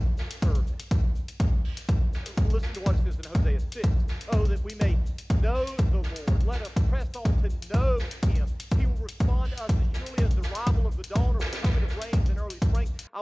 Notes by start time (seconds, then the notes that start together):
0.17 snare, shaker
0.31 closed hi-hat
0.42 kick, closed hi-hat, shaker
0.55 closed hi-hat
0.67 shaker
0.80 closed hi-hat
0.91 kick, closed hi-hat, shaker
1.15 shaker
1.28 closed hi-hat
1.40 kick, closed hi-hat, shaker
1.65 open hi-hat
1.77 closed hi-hat
1.88 kick, closed hi-hat, shaker
2.13 snare, shaker
2.26 closed hi-hat
2.37 kick, closed hi-hat, shaker
2.50 closed hi-hat
2.62 snare, shaker
2.75 closed hi-hat
2.86 kick, closed hi-hat, shaker
3.11 shaker
3.23 closed hi-hat
3.35 kick, closed hi-hat, shaker
3.59 shaker
3.72 closed hi-hat
3.83 kick, closed hi-hat, shaker
4.08 snare, shaker
4.21 closed hi-hat
4.32 kick, closed hi-hat, shaker
4.45 closed hi-hat
4.56 shaker
4.70 closed hi-hat
4.81 kick, closed hi-hat, shaker
5.06 shaker
5.18 closed hi-hat
5.30 kick, closed hi-hat, shaker
5.55 open hi-hat
5.67 closed hi-hat
5.78 kick, closed hi-hat, shaker
6.03 snare, shaker
6.16 closed hi-hat
6.27 kick, closed hi-hat, shaker
6.41 closed hi-hat
6.52 snare, shaker
6.65 closed hi-hat
6.76 kick, closed hi-hat, shaker
7.00 shaker
7.14 closed hi-hat
7.25 kick, closed hi-hat, shaker
7.50 shaker
7.62 closed hi-hat
7.74 kick, closed hi-hat, shaker
7.98 snare, shaker
8.11 closed hi-hat
8.23 kick, closed hi-hat, shaker
8.35 closed hi-hat
8.47 shaker
8.60 closed hi-hat
8.71 kick, closed hi-hat, shaker
8.96 shaker
9.09 closed hi-hat
9.20 kick, closed hi-hat, shaker
9.45 open hi-hat
9.57 closed hi-hat
9.69 kick, closed hi-hat, shaker
9.93 snare, shaker
10.06 closed hi-hat
10.18 kick, closed hi-hat, shaker
10.31 closed hi-hat
10.43 snare, shaker
10.55 closed hi-hat
10.67 kick, closed hi-hat, shaker
10.91 shaker
11.04 closed hi-hat
11.15 kick, closed hi-hat, shaker
11.40 snare, shaker
11.52 snare, closed hi-hat, shaker
11.64 kick, snare, closed hi-hat, shaker
11.88 snare, shaker
12.02 closed hi-hat
12.13 kick, closed hi-hat, shaker
12.26 closed hi-hat
12.37 shaker
12.50 closed hi-hat
12.62 kick, closed hi-hat, shaker
12.75 closed hi-hat
12.86 shaker
12.99 closed hi-hat